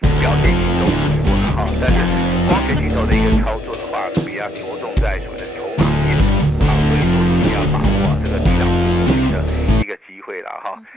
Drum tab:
CC |----------------|----------------|x---------------|
RD |x-x-x-x-x-x-x-x-|x-x-x-x-x-x-x-x-|--x-x-x-x-x-x-x-|
SD |-o--o-------o---|----o-------o---|----o-------o---|
BD |o-o---o--o-----o|o-------o-----o-|o-----o--o-----o|